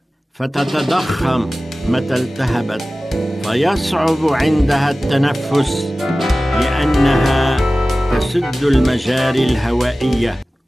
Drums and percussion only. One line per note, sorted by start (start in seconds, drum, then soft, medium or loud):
0.56 snare medium
0.67 snare medium
0.77 snare medium
0.88 snare medium
0.98 snare medium
1.09 mid tom medium
1.19 kick soft
1.19 ride soft
1.52 hi-hat pedal soft
1.52 ride medium
1.72 ride medium
1.84 kick soft
2.16 hi-hat pedal soft
2.16 ride soft
2.36 ride soft
2.47 kick soft
2.47 ride soft
2.79 hi-hat pedal medium
2.79 ride medium
3.11 kick soft
3.11 ride soft
3.43 hi-hat pedal soft
3.43 ride medium
3.76 kick soft
3.76 ride soft
4.07 hi-hat pedal medium
4.07 ride medium
4.28 ride soft
4.40 kick soft
4.40 ride soft
4.60 kick medium
4.71 hi-hat pedal soft
4.71 ride medium
4.91 ride soft
5.03 kick soft
5.03 ride soft
5.35 hi-hat pedal soft
5.35 ride medium
5.55 ride medium
5.67 kick soft
5.98 hi-hat pedal soft
6.09 high tom soft
6.19 snare medium
6.29 kick medium
6.29 crash medium
6.62 hi-hat pedal soft
6.62 ride medium
6.82 ride soft
6.94 kick soft
6.94 ride medium
7.26 hi-hat pedal soft
7.26 ride medium
7.58 kick soft
7.58 ride soft
7.89 hi-hat pedal soft
7.89 ride medium
8.21 kick soft
8.21 ride soft
8.53 snare soft
8.53 hi-hat pedal medium
8.53 ride medium
8.73 kick soft
8.73 ride soft
8.85 kick soft
8.85 ride medium
9.05 snare soft
9.17 hi-hat pedal medium
9.17 ride medium
9.37 ride soft
9.49 kick soft
9.49 ride medium
9.80 hi-hat pedal medium
9.80 ride medium
10.01 ride soft
10.13 kick soft
10.13 ride soft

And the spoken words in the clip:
فتتضخم متى التهبت فيصعب عندها التنفس لأنها تسد المجاري الهوائية